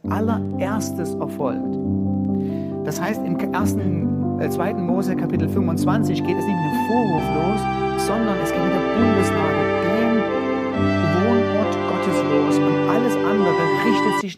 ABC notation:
X:1
M:4/4
L:1/16
Q:1/4=68
K:C
V:1 name="Violin"
z16 | z12 a4 | g4 d4 e2 d4 c2 | e2 d2 c4 B4 b4 |]
V:2 name="Cello"
z16 | z16 | E2 G2 A12 | G4 E4 D2 G6 |]
V:3 name="Violin"
z16 | z16 | G16 | G16 |]
V:4 name="Viola"
z16 | z16 | E16 | D16 |]
V:5 name="Grand piano"
G,, G, C E G E C G, G,, C G, E G E C G, | G,, D, B, F G F B, D, G,, B, D, F G F B, D, | C,,2 G2 E2 C2 G,,2 G2 E2 C2 | G,,2 G2 F2 D2 D,2 G2 F2 D2 |]